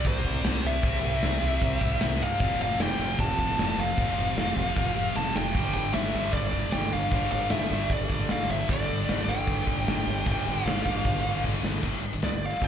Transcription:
Already playing: C3 G3 C4 E4 G4 D5
0.04 C2 C5, kick, open hi-hat
0.24 C2, kick
0.44 C2, snare, open hi-hat
0.64 C2 E5
0.83 C2 C3 G3 C4, kick, open hi-hat
0.87 E4
1.03 C2
1.13 snare
1.22 C2, snare, open hi-hat
1.43 C2
1.62 C2, kick, open hi-hat
1.81 C2, kick
2.00 C2 E5, snare, open hi-hat
2.21 G2 F5
2.40 F1 F2 C3 F3 A3 C4, kick, open hi-hat
2.60 F1 F5
2.71 snare
2.79 F1 G5, snare, open hi-hat
2.99 F1
3.19 F1 A5, kick, open hi-hat
3.39 F1, kick
3.59 F1, snare, open hi-hat
3.78 F1 F5
3.97 F1 F2 C3 F3 A3, kick, open hi-hat
4.02 C4
4.17 F1
4.29 snare
4.37 F1, snare, open hi-hat
4.57 F1, kick
4.76 F1, kick, open hi-hat
4.96 F1
5.15 F1 A5, snare
5.36 F1 G5, snare
5.53 G1 G2 D3 G3 D4 A4, kick, crash
5.58 B3 D4
5.74 G1 G5
5.93 G1 E5, snare, open hi-hat
6.13 G1 G2 D3 G3
6.32 G1 D5, kick, open hi-hat
6.53 G1, kick
6.72 G1 G5, snare, open hi-hat
6.93 G1 F5
7.10 G1 G2 D3 G3 B3, kick, open hi-hat
7.14 D4
7.32 G1 F5
7.42 snare
7.50 G1 E5, snare, open hi-hat
7.70 G1 G2 D3 G3
7.89 G1 D5, kick, open hi-hat
8.09 G1, kick
8.29 G1 F5, snare, open hi-hat
8.49 G1 E5
8.68 G1 G2 D3 G3 B3 D4 D5, kick, open hi-hat
8.89 G1
9.09 G1, snare, open hi-hat
9.27 G1 G2 D3 G3 G5
9.47 G1, kick, open hi-hat
9.67 G1, kick
9.88 G1, snare, open hi-hat
10.07 G1
10.25 G1 G2 D3 G3, kick, open hi-hat
10.29 G3 B3 D4
10.47 G1
10.57 snare
10.65 G1 F5, snare, open hi-hat
10.85 G1 G2 D3 G3, kick
11.05 G1, kick, open hi-hat
11.24 G1
11.44 G1, kick
11.63 G1, snare
11.82 G1 G2 D3 G3, kick, crash
12.02 muted distorted electric guitar stroke, muted overdriven electric guitar stroke, muted fingered electric bass stroke
12.13 G1 G2 D3
12.22 C#2 C#3 G#3 D5, snare, open hi-hat
12.32 G1 G2 D3
12.46 F5
12.50 muted distorted electric guitar stroke, muted overdriven electric guitar stroke, muted fingered electric bass stroke
12.60 F2 F3 C4, kick, open hi-hat
12.64 G5

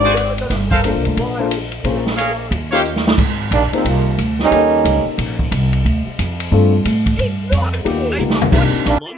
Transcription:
Already playing: G#1 D5
0.04 F#4 G#4 C5 D5
0.17 hi-hat pedal, ride
0.38 ride
0.50 G1, kick, snare, ride
0.71 A4 A#4 C5 F5, kick
0.84 A#3 D4 F4 A4 C5, hi-hat pedal, ride
0.95 C2
1.05 D2, ride
1.17 A#1, kick, ride
1.38 A#3 D4 F4 A4 C5
1.51 hi-hat pedal, ride
1.72 ride
1.84 A#1 A#3 C#4 F4 G#4 C5, kick, ride
2.06 snare
2.17 G#4 A#4 C#5 F5, hi-hat pedal, ride
2.51 D#2, kick, ride
2.71 A#3 C#4 F4 G4 C5 C#5 D#5 F5, ride
2.85 hi-hat pedal
2.96 snare
3.07 snare
3.18 G#1, kick, crash
3.51 A#1 D#3 G3 A#3 D4, kick, hi-hat pedal, ride
3.72 D#3 F3 A#3 C4 D#4 F4 G#4 C5, muted upright bass stroke, ride
3.85 C2 C3 D#3 F3 A#3, kick, ride
4.18 D2, kick, hi-hat pedal, ride
4.39 G3 A#3 C#4 D#4, snare
4.51 D#2 A#3 C#4 D#4 G4 A4, kick, ride
4.85 C#2, kick, hi-hat pedal, ride
5.06 muted upright bass stroke
5.18 A#1, kick, ride
5.39 kick
5.51 C2, kick, hi-hat pedal, ride
5.73 ride
5.85 D2, kick, ride
6.07 muted upright bass stroke
6.19 F2, kick, hi-hat pedal, ride
6.40 ride
6.51 G2 A3 C4 D4 F4 A4, kick
6.85 A2, kick, hi-hat pedal, ride
7.06 kick, ride
7.19 G2, kick, ride
7.52 F2, kick, hi-hat pedal, ride
7.74 ride
7.84 D#2 A#3 B3 D#4 F4 G4, kick, ride
8.18 C#2 A#3 B3 D#4 F4 G4, hi-hat pedal
8.30 snare
8.41 floor tom
8.52 C2 A#3 C4 D4 D#4 G4, kick, crash
8.73 muted upright bass stroke
8.86 A#1 D#3 G3 A#3 D4, kick, hi-hat pedal, ride

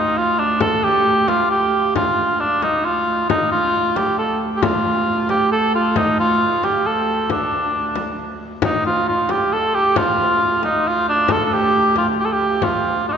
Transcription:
Already playing: D2 D#4
0.16 F4, frame drum
0.39 D4
0.60 A4, frame drum
0.84 G4, frame drum
1.06 frame drum
1.28 F4, frame drum
1.51 G4, frame drum
1.96 F4, frame drum
2.17 frame drum
2.40 D4, frame drum
2.62 D#4, frame drum
2.85 F4
3.29 D2 D#4, frame drum
3.52 F4, frame drum
3.74 frame drum
3.96 G4, frame drum
4.18 A4, frame drum
4.56 G4
4.63 F4, frame drum
4.85 frame drum
5.07 frame drum
5.29 G4, frame drum
5.51 A4, frame drum
5.75 F4
5.96 D#4, frame drum
6.19 F4, frame drum
6.41 frame drum
6.63 G4, frame drum
6.85 A4, frame drum
7.30 D4, frame drum
7.74 frame drum
7.96 frame drum
8.19 frame drum
8.62 D2 D#4, frame drum
8.84 F4, frame drum
9.07 F4, frame drum
9.29 G4, frame drum
9.52 A4, frame drum
9.75 G4
9.96 F4, frame drum
10.19 frame drum
10.41 frame drum
10.63 D#4, frame drum
10.84 F4, frame drum
11.09 D4
11.28 A4, frame drum
11.44 A4
11.51 G4, frame drum
11.73 frame drum
11.96 F4, frame drum
12.18 G4, frame drum
12.25 A4
12.33 G4
12.62 F4, frame drum
13.08 D4 D#4

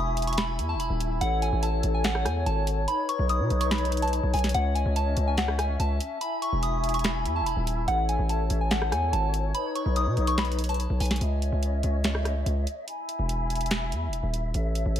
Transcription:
Already playing: E1 E4 E5 G#5 B5 D#6
0.17 closed hi-hat
0.22 closed hi-hat
0.27 C#6, closed hi-hat
0.33 closed hi-hat
0.38 B5, finger snap, snare, closed hi-hat
0.59 E2, closed hi-hat
0.69 A5
0.74 E1
0.79 B5, closed hi-hat
0.90 D#1
1.00 closed hi-hat
1.21 A1 A4 C#5 F#5, closed hi-hat
1.42 G#5, closed hi-hat
1.53 A1
1.63 A5, closed hi-hat
1.83 A1, closed hi-hat
1.94 G#5
2.04 F#5, finger snap, snare, closed hi-hat
2.15 cross-stick
2.25 E2 G#5, cross-stick, closed hi-hat
2.46 G#1 A5, closed hi-hat
2.67 closed hi-hat
2.88 D#4 B4 B5, closed hi-hat
3.09 C#6, closed hi-hat
3.19 B1
3.29 D#6, closed hi-hat
3.40 B2
3.50 B1, closed hi-hat
3.61 C#6, closed hi-hat
3.71 B5, finger snap, snare, closed hi-hat
3.78 closed hi-hat
3.85 closed hi-hat
3.92 closed hi-hat
3.97 closed hi-hat
4.02 A5, closed hi-hat
4.08 closed hi-hat
4.13 closed hi-hat
4.23 B1
4.34 B1 G#5, closed hi-hat, open hi-hat
4.39 closed hi-hat
4.44 snare, closed hi-hat
4.49 closed hi-hat
4.54 C#2 C#4 D#5 E5 F#5, closed hi-hat
4.75 G#5, closed hi-hat
4.86 C#2
4.96 A5, closed hi-hat
5.17 C#2, closed hi-hat
5.27 G#5
5.38 F#5, finger snap, snare, closed hi-hat
5.48 cross-stick
5.59 G#5, cross-stick, closed hi-hat
5.79 C#2 A5, closed hi-hat
6.00 closed hi-hat
6.21 E4 G#5 B5, closed hi-hat
6.42 C#6, closed hi-hat
6.52 E1
6.63 D#6, closed hi-hat
6.84 closed hi-hat
6.89 closed hi-hat
6.94 C#6, closed hi-hat
6.99 closed hi-hat
7.04 B5, finger snap, snare, closed hi-hat
7.25 E2, closed hi-hat
7.36 A5
7.41 E1
7.46 B5, closed hi-hat
7.57 D#1
7.67 closed hi-hat
7.88 A1 A4 C#5 F#5, closed hi-hat
8.09 G#5, closed hi-hat
8.19 A1
8.29 A5, closed hi-hat
8.50 A1, closed hi-hat
8.61 G#5
8.71 F#5, finger snap, snare, closed hi-hat
8.82 cross-stick
8.92 E2 G#5, cross-stick, closed hi-hat
9.13 G#1 A5, closed hi-hat
9.34 closed hi-hat
9.54 D#4 B4 B5, closed hi-hat
9.75 C#6, closed hi-hat
9.86 B1
9.96 D#6, closed hi-hat
10.07 B2
10.17 B1, closed hi-hat
10.27 C#6, closed hi-hat
10.38 B5, finger snap, snare, closed hi-hat
10.45 closed hi-hat
10.52 closed hi-hat
10.59 closed hi-hat
10.64 closed hi-hat
10.69 A5, closed hi-hat
10.74 closed hi-hat
10.80 closed hi-hat
10.90 B1
11.00 B1 G#5, closed hi-hat, open hi-hat
11.06 closed hi-hat
11.11 snare, closed hi-hat
11.16 closed hi-hat
11.21 C#2 C#4 C#5 D#5 E5, closed hi-hat
11.42 closed hi-hat
11.52 C#2
11.63 closed hi-hat
11.83 C#2, closed hi-hat
12.04 finger snap, snare, closed hi-hat
12.15 cross-stick
12.25 cross-stick, closed hi-hat
12.46 C#2, closed hi-hat
12.67 closed hi-hat
12.88 E4 E5 G#5 B5, closed hi-hat
13.09 closed hi-hat
13.19 E1
13.29 closed hi-hat
13.50 closed hi-hat
13.55 closed hi-hat
13.61 closed hi-hat
13.66 closed hi-hat
13.71 finger snap, snare, closed hi-hat
13.92 E2, closed hi-hat
14.08 E1
14.13 closed hi-hat
14.23 D#1
14.34 closed hi-hat
14.54 A1 A4 C#5, closed hi-hat
14.75 closed hi-hat
14.86 A1
14.96 closed hi-hat

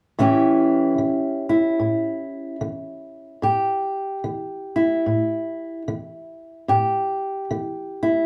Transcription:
0.19 A2 E3 C#4 E4 G4
0.98 E3
1.49 E4
1.80 A2
2.61 E3
3.42 A2 G4
4.24 E3
4.76 E4
5.06 A2
5.88 E3
6.68 A2 G4
7.51 E3
8.03 E4

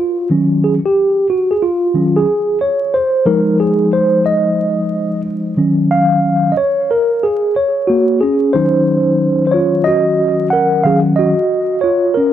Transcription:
Already playing: F4
0.30 D#3 F#3 C#4
0.64 G#4
0.85 G4
1.30 F#4
1.51 G#4
1.63 F4
1.94 D#3 F#3 C#4
2.16 G#4
2.61 C#5
2.94 C5
3.26 F3 G#3 D#4 A#4
3.60 G#4
3.93 C5
4.26 D#5
5.57 D#3 F#3 C#4
5.91 F5
6.52 D#5
6.57 C#5
6.91 A#4
7.23 G#4
7.56 C#5
7.87 A#3 F#4
8.21 C#4 G#4
8.53 D#3 F#3 C#4 D#4 C5
9.47 C5
9.51 F4 C#5
9.84 F#4 D#5
10.50 A#4 F#5
10.84 D#3 F#3 C#4 G#4 F5
11.16 F#4 D#5
11.81 F4 C#5
12.14 C#4 A#4

